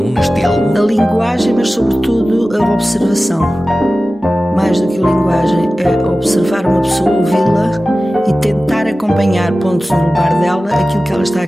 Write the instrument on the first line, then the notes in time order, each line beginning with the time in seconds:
grand piano
Already playing: G#4 D5
0.17 F1 C5 D5 G#5
0.44 G#4 D5 F5
0.56 G#3 A#3 C4 D4 G4
0.97 F2 C5 D#5 G5
1.37 G3 A3 D4 D#4 F4
1.79 C2 C3
2.19 G3 A3 D4 D#4 F4
2.59 A#1 D5 F5 A#5
3.00 G#3 A#3 C4 D4 G4
3.40 F1 F5 G#5 C6
3.67 D5 F5 A#5
3.80 G#3 A#3 C4 D4 G4
4.22 F2 C5 D#5 A5
4.61 G3 A3 D4 D#4 F4
5.02 C2 D#5 A5 C6
5.30 C5 D#5 A5
5.43 G3 A3 D4 D#4 F4
5.84 C2 A4 C5 F5
6.24 G3 A3 D4 D#4 F4
6.65 C2 C5 D#5 A5
6.91 G5
7.05 G3 A3 D4 D#4 F4 F5
7.32 C5 D#5 A5
7.45 A1 A2
7.86 G3 A3 C4 G5
8.14 A4 C5 F#5
8.27 D2
8.67 F#3 C4 D4
9.09 G2 A#4 D5 G5
9.48 G3 A#3 F4
9.89 D2 D5 F5 A#5
10.15 D5 F5 A5
10.30 G3 A#3 F4
10.71 D2 D5 F5 A#5
11.11 G3 A#3 F4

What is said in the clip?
um neste diálogo? a linguagem, mas sobretudo a observação. Mais do que a linguagem, é observar uma pessoa, ouvi-la e tentar acompanhar, pontos no lugar dela, aquilo que ela está a